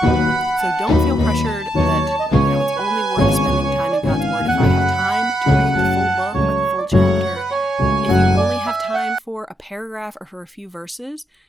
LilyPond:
<<
  \new Staff \with { instrumentName = "Violin section" } { \time 4/4 \key fis \minor \tempo 4 = 105 b''4 a''8 b''8 b''8 a''4. | gis''2. gis''4 | b''2 a''4. r8 | fis''4 gis''2. | }
  \new Staff \with { instrumentName = "Bandoneon" } { \time 4/4 \key fis \minor fis''4. r4. cis''8. dis''16 | cis''8. b'8. cis''8. cis''8 d''16 cis''16 eis''8 fis''16~ | fis''2. cis''8. d''16 | cis''8. b'16 cis''4 fis''8 d''8 e''8 fis''8 | }
  \new Staff \with { instrumentName = "String section" } { \time 4/4 \key fis \minor <fis b dis'>8 r4 <fis b dis'>8 <fis b dis'>8 r8 <fis b dis'>8 r8 | <eis b cis'>8 r4 <eis b cis'>8 <eis b cis'>8 r8 <eis b cis'>8 r8 | <fis a cis'>8 r4 <fis a cis'>8 <fis a cis'>8 r8 <fis a cis'>8 r8 | r1 | }
  \new Staff \with { instrumentName = "Grand piano" } { \clef bass \time 4/4 \key fis \minor <dis, dis fis b fis'>8 r4 <dis, dis fis b fis'>8 <dis, dis fis b fis'>8 r8 <dis, dis fis b fis'>8 r8 | <cis, cis gis b eis'>8 r4 <gis,, gis, cis gis b eis'>8 <cis, cis gis b eis'>8 r8 <gis,, gis, cis gis b eis'>8 r32 dis,32 e,32 eis,32 | <fis, cis fis a fis'>8 r4 <cis, cis fis a fis'>8 <fis, cis fis a fis'>8 r8 <cis, cis fis a fis'>8 r8 | <fis, cis fis gis a fis'>8 r4 <cis, cis gis a fis'>8 <fis, cis fis gis a fis'>8 r4. | }
  \new Staff \with { instrumentName = "Double bass" } { \clef bass \time 4/4 \key fis \minor dis,8 r4 dis,8 dis,8 r8 dis,8 r8 | cis,8 r4 gis,,8 cis,8 r8 gis,,8 r8 | fis,,8 r4 cis,8 fis,,8 r8 cis,8 r8 | fis,,8 r4 cis,8 fis,,8 r4. | }
>>